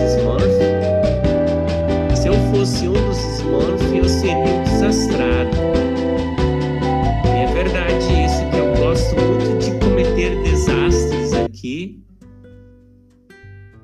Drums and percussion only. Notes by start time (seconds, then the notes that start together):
0.17 kick, snare
0.39 kick, cross-stick, snare
0.61 snare
0.82 snare
1.03 kick, cross-stick, snare
1.24 kick, snare
1.46 snare
1.67 cross-stick, snare
1.88 kick, snare
2.10 kick, snare
2.31 cross-stick, snare
2.53 snare
2.74 kick, snare
2.95 kick, cross-stick, snare
3.17 snare
3.38 snare
3.59 kick, snare
3.81 kick, cross-stick, snare
4.02 snare
4.24 snare
4.45 kick, cross-stick, snare
4.66 kick, snare
4.88 snare
5.10 cross-stick, snare
5.31 kick, snare
5.52 kick, snare
5.74 cross-stick, snare
5.96 snare
6.17 kick, snare
6.38 kick, cross-stick, snare
6.60 snare
6.82 snare
7.03 kick, snare
7.24 kick, cross-stick, snare
7.46 snare
7.67 snare
7.88 kick, cross-stick, snare
8.09 kick, snare
8.31 snare
8.53 cross-stick, snare
8.74 kick, snare
8.96 kick, snare
9.18 cross-stick, snare
9.39 snare
9.60 kick, snare
9.81 kick, cross-stick, snare
10.03 snare
10.24 snare
10.46 kick, snare
10.67 kick, cross-stick, snare
10.89 snare
11.11 snare
11.32 kick, cross-stick, snare